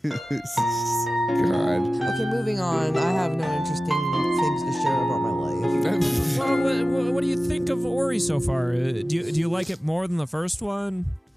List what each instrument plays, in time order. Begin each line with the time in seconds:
0.11 mandolin F5
0.57 nylon-string guitar A#2, mandolin A#5
1.06 mandolin A#5
1.28 nylon-string guitar C#4 F4
1.52 nylon-string guitar G#2, mandolin G#5
1.76 nylon-string guitar A#2
1.99 nylon-string guitar C3, mandolin G5
2.71 nylon-string guitar A#3 E4 G4
2.95 nylon-string guitar G4, mandolin E5
3.18 nylon-string guitar E4
3.42 nylon-string guitar F2, mandolin A5
3.91 mandolin C6
4.13 nylon-string guitar C4 D#4 F4, mandolin C6
4.37 nylon-string guitar F4, mandolin A#5
4.61 nylon-string guitar D#4
4.75 mandolin A5
4.85 nylon-string guitar A#2 F3 C#4 F4 G#4, mandolin A#5
5.63 nylon-string guitar C#4 F4 G#4
5.88 nylon-string guitar F4
6.01 nylon-string guitar G#4
6.15 nylon-string guitar F4
6.41 nylon-string guitar A#2 F3, mandolin F5
6.45 nylon-string guitar C#4 F4
6.49 nylon-string guitar G#4